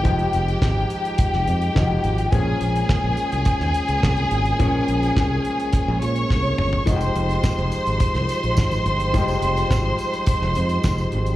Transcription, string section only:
\new Staff \with { instrumentName = "String section" } { \time 4/4 \key f \minor \tempo 4 = 106 <g' g''>1 | <aes' aes''>1~ | <aes' aes''>2~ <aes' aes''>8 <des'' des'''>4. | <c'' c'''>1~ |
<c'' c'''>1 | }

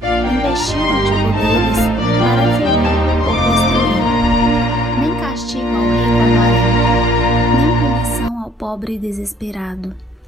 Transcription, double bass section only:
\new Staff \with { instrumentName = "Double bass section" } { \clef bass \time 6/8 \key bes \major \tempo 4. = 85 bes,,4. g,,4. | a,,4. bes,,4. | ees,4. f,,4. | bes,,2~ bes,,8 r8 |
bes,,2.~ | bes,,2. | }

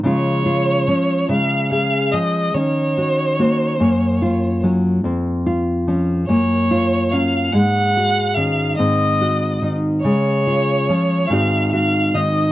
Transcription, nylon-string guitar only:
\new Staff \with { instrumentName = "Nylon-string guitar" } { \time 6/8 \key des \major \tempo 4. = 48 << { <f aes des' f'>8 f'8 des'8 aes8 aes'8 des'8 | des'8 ges'8 ges'8 bes8 f'8 des'8 | c'8 f'8 des'8 bes8 f'8 des'8 | aes8 ges'8 des'8 c'8 ges'8 ees'8 |
aes8 f'8 des'8 <ees c' ees' ges'>8 ges'8 ees'8 | } \\ { des4 f8 des4 f8 | ees4 bes8 ges,4 ges8 | f,4 f8 ges,4 ges8 | aes,4 ees8 aes,4 ees8 |
des4 f8 aes,4 ees8 | } >> }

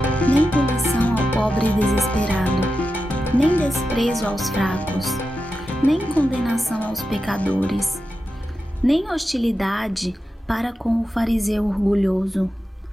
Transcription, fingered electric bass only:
\new Staff \with { instrumentName = "Fingered electric bass" } { \clef bass \time 4/4 \key c \minor \tempo 4 = 186 g,,4. c,4. c,4 | c,4. c,4. g,,4 | r4. d,4. c,4 | r4. g,4. g,4 |
r4. d,4. c,4 | r4. g,4. g,4 | r4. c,4. c,4 | r4. g,4. g,4 |
r4. d,4. g,,4 | }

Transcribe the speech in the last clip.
nem punição ao pobre desesperado, nem desprezo aos fracos, nem condenação aos pecadores, nem hostilidade para com o fariseu orgulhoso,